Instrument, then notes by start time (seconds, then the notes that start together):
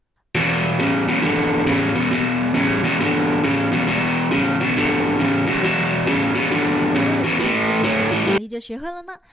overdriven electric guitar
0.35 E2 B2
0.79 E2 C#3
1.08 E2 B2
1.22 E2 D3
1.66 E2 C#3
1.95 E2 B2
2.11 E2 B2
2.54 E2 C#3
2.83 E2 B2
3.00 E2 D3
3.43 E2 C#3
3.72 E2 B2
3.87 E2 B2
4.31 E2 C#3
4.60 E2 B2
4.76 E2 D3
5.19 E2 C#3
5.47 E2 B2
5.63 E2 B2
6.07 E2 C#3
6.34 E2 B2
6.51 E2 D3
6.95 E2 C#3
7.23 E2 B2
7.39 A2 E3
7.84 A2 F#3
8.11 A2 E3
8.27 A2 G3